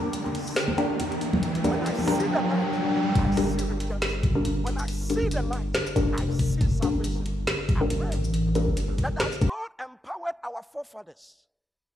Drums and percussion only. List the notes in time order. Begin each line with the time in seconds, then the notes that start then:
0.13 closed hi-hat, shaker
0.26 high conga
0.35 closed hi-hat
0.47 shaker
0.56 snare, closed hi-hat
0.68 high conga
0.78 kick, closed hi-hat
1.00 closed hi-hat, high conga
1.12 closed hi-hat
1.21 open hi-hat
1.33 high conga, low conga
1.43 closed hi-hat
1.55 closed hi-hat
1.64 closed hi-hat, high conga, shaker
1.86 closed hi-hat, shaker
1.99 high conga
2.08 closed hi-hat
2.20 shaker
3.15 kick, closed hi-hat
3.37 closed hi-hat, shaker
3.59 closed hi-hat, shaker
3.80 closed hi-hat
4.02 snare, closed hi-hat
4.23 kick, closed hi-hat
4.45 closed hi-hat
4.67 open hi-hat
4.79 shaker
4.88 closed hi-hat
5.10 closed hi-hat, shaker
5.31 closed hi-hat, shaker
5.53 closed hi-hat
5.75 snare, closed hi-hat
5.87 shaker
5.96 kick, closed hi-hat, shaker
6.18 closed hi-hat
6.39 kick, open hi-hat
6.61 kick, closed hi-hat
6.82 closed hi-hat, shaker
7.04 closed hi-hat, shaker
7.26 closed hi-hat
7.47 snare, closed hi-hat
7.69 kick, closed hi-hat
7.90 closed hi-hat
8.12 open hi-hat
8.24 shaker
8.34 closed hi-hat
8.55 closed hi-hat, shaker
8.77 closed hi-hat, shaker
8.98 kick, closed hi-hat
9.20 snare, closed hi-hat
9.32 shaker
9.41 kick, closed hi-hat, shaker